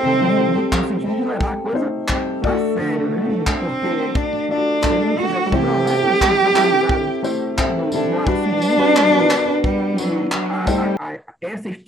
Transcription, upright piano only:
X:1
M:4/4
L:1/16
Q:1/4=87
K:G
V:1 name="Upright piano"
[A,_Ec]4- [A,Ec] z4 z [A,Ec]4 [A,Fd]2- | [A,Fd]4- [A,Fd] z4 z [A,=F^Fd]6 | [A,Ec]6- [A,Ec] z3 [A,Ec]6 | [G,FB]3 [G,FB]2 [B,F_B=B]6- [B,F_B=B] z2 [A,_Ec]2 |]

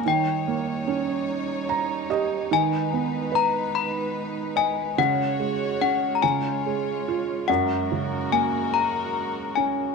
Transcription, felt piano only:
X:1
M:6/8
L:1/8
Q:3/8=48
K:F#
V:1 name="Felt piano"
z4 a d | z6 | z6 | z6 |]
V:2 name="Felt piano"
D, A, C3 =G | D, B, B3 d | C, G, C C, G, E | F,, C, A,3 C |]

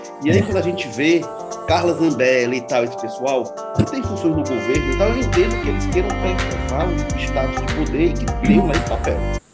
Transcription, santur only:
X:1
M:4/4
L:1/16
Q:"Swing 16ths" 1/4=102
K:Gm
V:1 name="Santur"
z3 G, G4 A, F, A, G, z D z2 | z3 G, G4 A, F, A, G, z D z2 | z3 G, G4 B, F, B, G, z D z2 | z3 G, G4 B, F, B, G, z D z2 |]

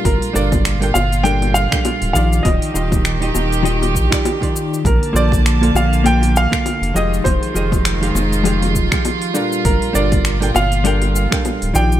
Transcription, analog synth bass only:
X:1
M:4/4
L:1/16
Q:"Swing 16ths" 1/4=100
K:Gm
V:1 name="Analog synth bass" clef=bass
G,,, z G,,,4 G,,,4- G,,, z2 D,,, B,,,2 | E,,, z E,,,4 E,,,4 B,,, z4 z | B,,, z B,,,4 B,,,4- B,,, z2 F,,, F,,,2 | F,,, z F,,,4 F,,,4 E,,, z4 z |
G,,, z G,,,4 G,,,4- G,,, z2 D,,, B,,,2 |]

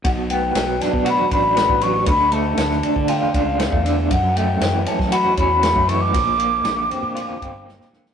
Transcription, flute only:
X:1
M:4/4
L:1/16
Q:1/4=118
K:Bm
V:1 name="Flute"
f2 g4 a2 b2 b4 c'2 | b2 a6 g2 =f4 z2 | f2 g4 a2 b2 b4 c' d'- | d'12 z4 |]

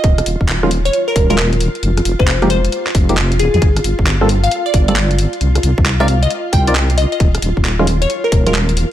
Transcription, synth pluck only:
X:1
M:4/4
L:1/16
Q:"Swing 16ths" 1/4=134
K:Eb
V:1 name="Synth pluck"
z6 z _d2 B2 B z4 | z3 c z2 c z6 z A A | z6 z f2 d2 d z4 | z4 z f z e z2 g z3 e e |
z6 z _d2 B2 B z4 |]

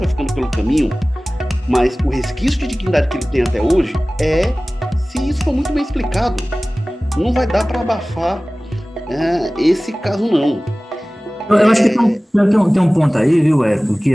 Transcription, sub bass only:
X:1
M:4/4
L:1/16
Q:"Swing 16ths" 1/4=123
K:F#m
V:1 name="Sub bass" clef=bass
F,,,3 F,,,3 E,,, z3 A,,, C,,3 F,,, z | F,,,3 F,,,3 E,,, z3 A,,, C,,3 F,,, z | F,,,3 F,,,3 E,,, z3 A,,, C,,3 F,,, z | F,,,3 F,,,3 E,,, z2 C,,2 C,,4- C,, |
F,,,3 F,,,3 E,,, z3 A,,, C,,3 F,,, z | F,,,3 F,,,3 E,,, z3 A,,, C,,3 F,,, z |]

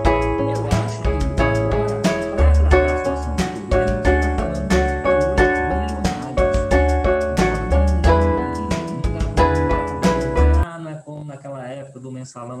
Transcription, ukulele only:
X:1
M:4/4
L:1/8
Q:1/4=90
K:Dlyd
V:1 name="Ukulele"
[EGc]3 [EGc] [EGc] [EGc] [EGc] [DFc] | [DFAc]3 [DFc] [DFAc] [DFc] [DFAc] [DFc] | [DFAc]3 [DFc] [DFAc] [DFc] [DFAc] [DFc] | [DEGB]4 [DEGB] [DEB] [DEGB] [DEB] |]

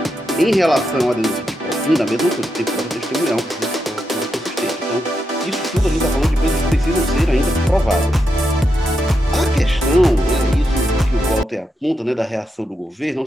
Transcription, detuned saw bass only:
X:1
M:4/4
L:1/16
Q:1/4=126
K:Em
V:1 name="Detuned saw bass" clef=bass
D,,2 D,,3 D,,3 D,,2 D,,3 D,,3 | A,,,2 A,,,2 A,,,2 A,,,2 A,,,2 A,,,2 A,,,2 G,,,2 | G,,,2 G,,,2 G,,,2 G,,,2 z8 | E,,,2 E,,,3 E,,,3 E,,,3 E,,,4 E,, |
D,,2 D,,3 D,,3 D,,3 D,,4 D,, | A,,,2 A,,,3 A,,,3 A,,,3 A,,,4 A,,, |]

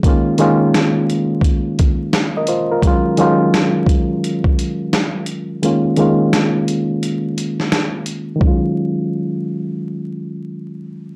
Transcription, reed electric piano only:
X:1
M:4/4
L:1/16
Q:"Swing 16ths" 1/4=86
K:Ebm
V:1 name="Reed electric piano"
z12 z [Be] [F=c] [FB]- | [FB] z12 z3 | z16 | z16 |]
V:2 name="Reed electric piano"
[E,A,B,DF]2 [E,A,B,DF]6 z8 | [E,G,A,DF]2 [E,G,A,DF]6 z8 | [E,A,B,DF]2 [E,A,B,DF]6 z8 | [E,G,A,DF]16 |]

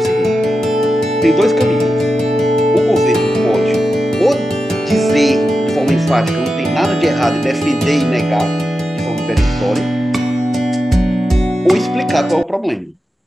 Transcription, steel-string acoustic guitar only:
X:1
M:4/4
L:1/16
Q:1/4=77
K:Bm
V:1 name="Steel-string acoustic guitar"
[B,,A] A, D A D A D A [B,,A] A, D A D A D A | [B,,G] A, D G D G D G [B,,G] A, D G D G E, ^G | [E,^G] B, D G D G D G [E,G] B, D G D G D G | B,,2 D2 F2 D2 F,2 F2 B,2 D2 |]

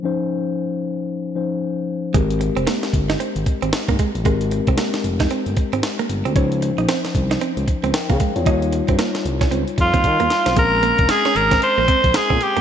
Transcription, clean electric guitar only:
X:1
M:4/4
L:1/16
Q:"Swing 16ths" 1/4=114
K:Ab
V:1 name="Clean electric guitar"
z16 | A, z2 C B, z2 E C z2 C z B, A, z | A, z2 C B, z2 E C z2 C z B, z C | D z2 E C z2 E C z2 C z B, A, z |
E z2 C B, z2 D C z2 C z B, z C | A, z B, z2 D z C z B, C z2 C z B, |]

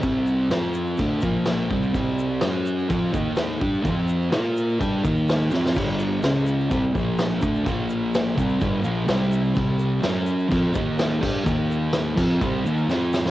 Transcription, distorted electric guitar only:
X:1
M:4/4
L:1/8
Q:1/4=126
K:Clyd
V:1 name="Distorted electric guitar"
[C,G,C]2 [=F,C=F]2 [D,A,D] [_B,,F,_B,]2 [C,G,C] | [C,G,C]2 [F,^CF]2 [=F,=C=F] [_E,_B,_E]2 [G,DG] | [=F,C=F]2 [_B,F_B]2 [G,DG] [_E,B,_E]2 [F,CF] | [G,,D,G,]2 [^C,^G,^C]2 [=C,=G,=C] [_B,,=F,_B,]2 [D,A,D] |
[_B,,=F,_B,]3 [C,G,C] [G,,D,G,] [B,,F,B,] [C,G,C]2 | [C,G,C]2 [F,^CF]2 [=F,=C=F] [_E,_B,_E]2 [G,DG] | [_E,_B,_E]3 [=F,C=F] [C,G,C] [E,B,E] [F,CF]2 |]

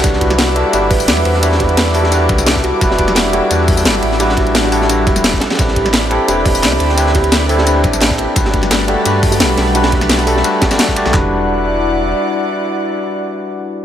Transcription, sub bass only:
X:1
M:4/4
L:1/16
Q:1/4=173
K:Em
V:1 name="Sub bass" clef=bass
C,,6- C,, z G,,,4 E,,2 E,,2- | E,,8- E,,2 C,,4- C,, z | E,,,6- E,,, z E,,4 G,,,2 A,,,2- | A,,,8- A,,,2 E,,,4 z2 |
A,,,6- A,,, z E,,,4 C,,2 D,,2- | D,,8- D,,2 A,,,4- A,,, z | G,,,6- G,,, z G,,4 B,,,2 B,,,2- | B,,,8 z6 z B,,, |
E,,,12 z4 | z16 |]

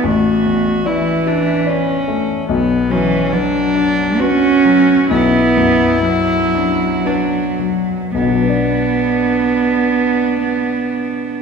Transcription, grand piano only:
X:1
M:3/4
L:1/8
Q:1/4=66
K:Bm
V:1 name="Grand piano"
[A,,,A,] E,, d E d A, | B,,, F, B D B F, | B,,, F,, B D B F, | [B,,,B,,F,DBd]6 |]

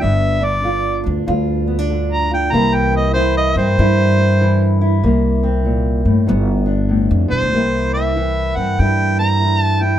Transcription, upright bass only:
X:1
M:4/4
L:1/16
Q:"Swing" 1/4=96
K:Cmix
V:1 name="Upright bass" clef=bass
G,,,6 D,,2 D,,8 | C,,6 G,,2 G,,8 | C,,6 G,,2 G,,,4- G,,, F,, E,, D,, | C,,6 G,,2 G,,8 |]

